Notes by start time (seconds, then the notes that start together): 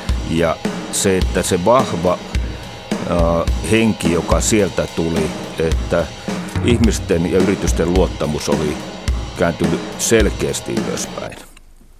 0.09 kick, crash
0.37 crash
0.64 snare, crash
0.93 crash
1.21 kick, crash
1.50 crash
1.79 snare, crash
2.06 crash
2.34 kick, crash
2.63 crash
2.91 snare, crash
3.19 kick, crash
3.48 kick, crash
3.76 crash
4.05 snare, crash
4.31 kick, crash
4.59 crash
4.88 crash
5.16 snare, crash
5.43 crash
5.72 kick, crash
5.99 crash
6.28 snare
6.56 mid tom
6.70 floor tom
6.83 kick, crash
7.12 crash
7.40 snare, crash
7.67 kick, crash
7.96 kick, crash
8.24 crash
8.52 snare, crash
8.80 crash
9.08 kick, crash
9.36 crash
9.63 snare, crash
9.92 crash
10.20 kick, crash
10.49 crash
10.77 snare, crash
11.05 crash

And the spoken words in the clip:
Ja se, että se vahva henki, joka sieltä tuli, että ihmisten ja yritysten luottamus oli kääntynyt selkeästi ylöspäin.